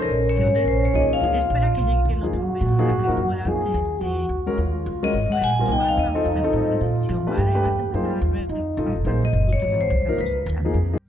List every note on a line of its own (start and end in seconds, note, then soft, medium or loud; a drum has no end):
0.00 0.10 A4 medium
0.00 0.29 A#4 medium
0.08 0.36 A#1 medium
0.08 1.24 C#4 medium
0.29 0.54 C#5 medium
0.37 0.65 G#1 medium
0.56 0.67 A#4 medium
0.65 0.93 A#1 medium
0.65 0.84 C5 medium
0.85 0.95 C#5 medium
0.94 1.09 C2 medium
0.94 1.21 F3 medium
0.94 1.21 A#3 soft
0.94 1.22 D#4 soft
0.94 1.22 G#4 medium
0.94 1.12 D#5 medium
1.11 1.18 F5 medium
1.11 muted upright bass stroke soft
1.22 1.49 C#2 medium
1.22 1.37 F3 medium
1.22 1.37 A#3 medium
1.22 1.37 D#4 medium
1.22 2.32 F4 loud
1.22 1.37 G#4 medium
1.22 1.75 F5 medium
1.50 1.76 A#1 medium
1.77 2.05 B1 medium
2.05 2.33 D#2 medium
2.23 2.33 F3 medium
2.23 2.33 A#3 medium
2.23 2.33 D#4 medium
2.23 2.33 G#4 medium
2.33 2.60 F#2 medium
2.33 3.41 F#4 loud
2.61 2.88 A#2 medium
2.79 2.89 F3 medium
2.79 2.89 A#3 medium
2.79 2.89 D#4 medium
2.79 2.89 G#4 medium
2.90 2.99 G#2 medium
2.99 3.08 F#2 medium
3.07 3.17 F2 medium
3.07 3.17 F3 medium
3.07 3.17 A#3 medium
3.07 3.17 D#4 medium
3.07 3.17 A#4 medium
3.17 3.45 F#2 medium
3.45 3.73 F2 medium
3.45 3.61 F3 medium
3.45 3.61 A#3 soft
3.45 3.61 D#4 medium
3.45 4.03 G#4 loud
3.45 3.61 G#4 medium
3.74 4.00 D#2 medium
4.01 4.29 E2 medium
4.01 4.46 F#4 loud
4.29 4.57 D2 medium
4.46 4.57 G#3 medium
4.46 4.57 C#4 medium
4.46 4.57 F#4 medium
4.46 4.57 A#4 medium
4.57 4.85 D#2 medium
4.57 5.39 F4 medium
4.86 5.13 C#2 medium
5.03 5.13 G#3 medium
5.03 5.13 C#4 medium
5.03 5.13 F#4 medium
5.03 5.13 A#4 medium
5.03 5.32 D#5 medium
5.13 5.29 G#1 medium
5.30 5.42 F#5 medium
5.30 muted upright bass stroke soft
5.41 5.68 A#1 medium
5.41 5.72 G#5 loud
5.59 5.69 G3 medium
5.59 5.69 C4 medium
5.59 5.69 F4 medium
5.59 5.70 A#4 medium
5.69 5.96 C2 medium
5.69 6.22 D#4 medium
5.69 5.86 G5 loud
5.88 5.98 F5 medium
5.97 6.25 D#2 medium
5.97 6.67 D#5 medium
6.14 6.25 C4 medium
6.14 6.25 D#4 medium
6.14 6.25 F4 medium
6.14 6.25 A4 medium
6.25 6.35 F2 medium
6.25 6.83 D#4 medium
6.35 6.44 D#2 medium
6.43 6.53 C2 medium
6.43 6.80 C4 medium
6.43 6.80 D#4 medium
6.43 6.80 F4 medium
6.43 6.80 A4 medium
6.53 6.80 A2 medium
6.81 7.08 A#2 medium
6.81 7.36 F4 medium
7.09 7.25 F2 medium
7.26 7.37 A3 medium
7.26 7.37 D4 medium
7.26 7.37 G4 medium
7.26 7.37 B4 medium
7.26 muted upright bass stroke soft
7.37 7.64 G2 medium
7.37 7.95 G4 loud
7.55 7.65 A3 medium
7.55 7.65 D4 medium
7.55 7.65 G4 medium
7.55 7.65 B4 medium
7.65 7.93 E2 medium
7.94 8.21 F#2 medium
7.94 8.09 A#3 medium
7.94 8.09 D#4 medium
7.94 8.49 F4 medium
7.94 8.09 G#4 medium
7.94 8.10 C5 medium
8.21 8.37 D#2 medium
8.38 muted upright bass stroke soft
8.49 8.77 F2 medium
8.49 8.91 D#4 medium
8.77 8.86 C2 medium
8.77 8.93 D#4 medium
8.77 8.93 F4 medium
8.77 8.93 A4 medium
8.77 8.93 D#5 medium
8.86 8.95 A1 medium
8.96 9.04 F1 medium
9.05 9.32 A#1 medium
9.05 9.21 A#3 medium
9.05 9.21 D#4 medium
9.05 9.21 G#4 medium
9.05 9.21 C5 medium
9.25 9.50 D#5 medium
9.33 9.61 F#1 medium
9.53 9.78 C#5 medium
9.62 9.89 G#1 medium
9.81 10.17 C5 medium
9.90 10.06 C2 medium
10.07 10.18 F3 medium
10.07 10.18 A#3 medium
10.07 10.18 D#4 medium
10.07 10.18 A#4 medium
10.07 muted upright bass stroke soft
10.18 10.46 C#2 medium
10.18 10.36 B4 medium
10.46 10.73 D#2 loud
10.65 10.74 F3 medium
10.65 10.74 A#3 medium
10.65 10.75 D#4 medium
10.65 10.75 G#4 medium
10.74 10.98 F2 medium
10.93 10.98 F3 medium
10.93 10.98 A#3 medium
10.93 10.98 D#4 medium
10.93 10.98 G#4 medium